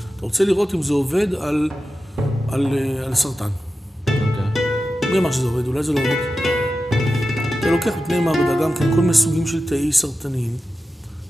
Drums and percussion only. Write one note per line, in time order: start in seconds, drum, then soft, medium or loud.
0.28 darbuka ka soft
0.76 darbuka ka soft
1.70 darbuka tek medium
1.70 frame drum medium
2.18 frame drum medium
2.18 darbuka dum medium
2.65 darbuka tek medium
2.65 frame drum medium
3.12 darbuka tek medium
3.12 frame drum medium
4.07 darbuka dum medium
4.07 frame drum medium
4.54 darbuka ka soft
5.49 darbuka ka soft
6.44 darbuka tek medium
6.44 frame drum medium
6.91 frame drum medium
6.91 darbuka dum medium
7.38 darbuka tek medium
7.38 frame drum medium
7.85 darbuka tek medium
7.85 frame drum medium
8.80 darbuka dum medium
8.80 frame drum medium
9.27 darbuka ka soft
9.74 darbuka ka soft